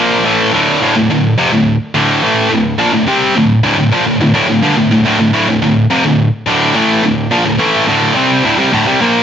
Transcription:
distorted electric guitar
Already playing: A#2 F3 A#3
0.25 A2 E3 A3
0.53 D2 A2 D3
0.82 D2 A2
0.96 D2 A2
1.10 D2 A2
1.38 F2 C3
1.53 D2 A2
1.95 D2 A2 D3
2.23 A2 E3 A3
2.50 D2 A2
2.79 A#2 F3
2.93 D2 A2
3.08 C3 G3 C4
3.36 D2 A2
3.63 D2 A2
3.78 D2 A2
3.92 A#2 F3
4.06 D2 A2
4.21 D2 A2
4.34 D2 A2
4.49 D2 A2
4.63 G2 D3
4.78 D2 A2
4.92 D2 A2
5.06 D2 A2
5.20 D2 A2
5.34 D2 A2
5.49 D2 A2
5.62 D2 A2
5.90 F2 C3
6.05 D2 A2
6.46 D2 A2 D3
6.75 A2 E3 A3
7.04 D2 A2
7.31 A#2 F3
7.45 D2 A2
7.59 A2 E3 A3
7.88 D2 A2 D3
8.16 C3 G3 C4
8.44 D2 A2
8.59 C3 G3
8.73 D2 A2
8.87 C3 G3
9.01 A#2 F3 A#3

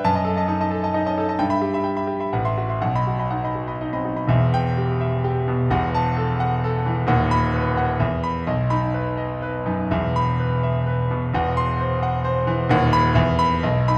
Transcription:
grand piano
0.04 F#2 A5
0.15 D#5 A5
0.25 A4
0.37 D#5 A5
0.48 D#4 A5
0.61 D#5 A5
0.71 A4
0.83 D#5 A5
0.94 D#4 D#5
1.06 C#4 D#5 A5
1.18 D#4 A4
1.28 D#5 A5
1.39 G2 G5
1.50 E5 B5
1.62 G4
1.74 E5 B5
1.84 G5
1.96 E5 B5
2.07 G4
2.20 E5 B5
2.33 A1 F#5
2.45 E5 C6
2.58 F#4
2.69 E5 C6
2.82 B1 F#5
2.95 D#5 B5
3.07 F#4
3.19 D#5 B5
3.30 D#4 F#5
3.44 D#5 B5
3.55 F#4
3.68 D#5 B5
3.81 D#4 D#5
3.93 C4 D#5 B5
4.04 D#4 F#4
4.16 D#5 B5
4.28 E1 E2 E5
4.54 G5
4.78 G4
5.01 E5
5.24 G4
5.48 B2
5.70 E1 E2 F#5
5.95 A5
6.17 A4
6.40 F#5
6.64 A4
6.86 E3
7.07 D#1 D#2 F#5
7.31 B5
7.53 B4
7.77 F#5
8.00 E2 E5
8.23 B5
8.47 B1 D#5
8.70 D#4 B5
8.94 B4
9.17 D#5
9.42 B4
9.66 F#2 D#4
9.91 E1 E2 E5
10.16 B5
10.40 B4
10.63 E5
10.86 B4
11.11 B2
11.34 E1 E2 F#5
11.57 C6
11.80 C5
12.03 F#5
12.24 C5
12.47 E3
12.69 D#1 D#2 F#5
12.93 B5
13.15 E2 E5
13.39 B5
13.63 B1 D#5
13.88 D#4 B5

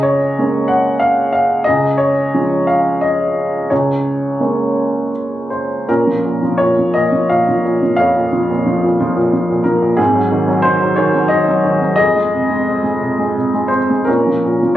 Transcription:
upright piano
Already playing: C#2 G#4 D#5
0.03 C#5
0.39 G#3 A#3 C#4
0.68 F#5
1.00 F5
1.33 F5
1.64 G#4 D#5
1.68 C#2
1.98 C#5
2.34 F3 G#3 C#4
2.67 F5
3.01 D#5
3.70 C#2 G#4 C#5
4.40 G#3 A#3 C#4
5.50 C5
5.89 A#2 C#4 A#4
6.07 F3
6.25 A#2
6.43 F3
6.58 A#2 C#5
6.79 F3
6.94 A#2 D#5
7.12 F3
7.29 A#2 F5
7.48 F3
7.65 A#2
7.82 F3
7.96 F2 C#5 F5
8.16 A#2
8.32 F3
8.50 A#2
8.66 F3
8.84 A#2
9.00 F3
9.17 A#2
9.33 F3
9.50 A#2
9.64 F3 A#4
9.82 A#2
9.97 G#2 C4 G#4
10.14 F#3
10.32 D#3
10.48 F#3
10.62 D#3 C5
10.81 F#3
10.96 D#3 C#5
11.15 F#3
11.28 D#3 D#5
11.48 F#3
11.65 D#3
11.82 F#3
11.96 F2 G#4 D#5
12.16 G#3
12.33 C3
12.50 G#3
12.67 C4
12.84 G#3
13.01 C3
13.19 G#3
13.37 C3
13.54 G#3
13.68 C4 C5
13.90 G#3
14.05 A#2 C#4 A#4
14.26 F3
14.45 A#2
14.63 F3

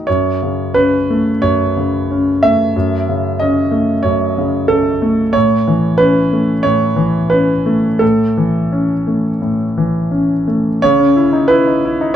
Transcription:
grand piano
0.07 F#2 C#5
0.42 C#3
0.74 C#4 B4
1.10 A3
1.42 F#2 C#5
1.77 C#3
2.11 C#4
2.43 A3 E5
2.76 F#2
3.08 C#3
3.40 C#4 D#5
3.71 A3
4.03 F#2 C#5
4.38 C#3
4.68 C#4 A4
5.02 A3
5.33 A2 C#5
5.68 E3
5.98 C#4 B4
6.33 A3
6.63 A2 C#5
6.96 E3
7.30 C#4 B4
7.66 A3
7.99 A2 A4
8.37 E3
8.72 C#4
9.07 A3
9.42 A2
9.78 E3
10.11 C#4
10.48 A3
10.82 C#3 C#5
11.00 C#4
11.16 E4
11.33 D#4
11.48 E4 B4
11.67 D#4
11.85 E4
12.01 D#4

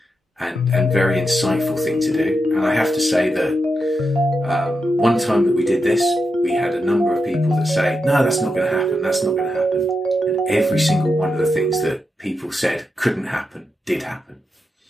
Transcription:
marimba
0.56 B2
0.73 D#5
0.90 A#4
1.09 D#5
1.26 A#4
1.42 D#4
1.59 D#5
1.77 A#4
1.94 D#4
2.12 E4
2.28 A#4
2.45 D#4
2.63 D#5
2.80 A#4
2.97 D#4
3.14 D#5
3.31 A#4
3.48 D#4
3.64 D#5
3.81 A#4
3.99 C#3
4.16 F5
4.33 B4
4.49 F5
4.66 B4
4.83 F4
4.99 F5
5.15 B4
5.32 F4
5.48 F#4
5.66 B4
5.82 F4
6.00 F5
6.17 B4
6.34 F4
6.50 F5
6.66 B4
6.83 F4
7.00 F5
7.16 B4
7.34 D#3
7.51 F#5
7.69 C#5
7.86 F#5
8.03 C#5
8.21 F#4
8.38 F#5
8.55 C#5
8.72 F#4
8.88 G#4
9.04 C#5
9.22 F#4
9.39 F#5
9.55 C#5
9.72 F#4
9.89 F#5
10.05 C#5
10.22 F#4
10.38 F#5
10.55 C#5
10.72 D#3
10.89 F#5
11.05 A#4
11.22 F#5
11.39 A#4
11.56 F#4
11.73 F#5

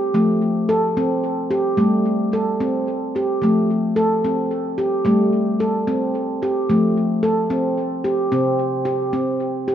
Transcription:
handpan
Already playing: G3 G4
0.14 F3 A3
0.69 A4
0.97 C4
1.51 G4
1.77 G3 A3
2.33 A4
2.60 C4
3.16 G4
3.42 F3 A3
3.96 A4
4.25 C4
4.78 G4
5.05 G3 A3
5.60 A4
5.87 C4
6.43 G4
6.70 F3 A3
7.23 A4
7.50 C4
8.04 G4
8.32 C3 C4
8.85 G4
9.13 C4
9.68 G4

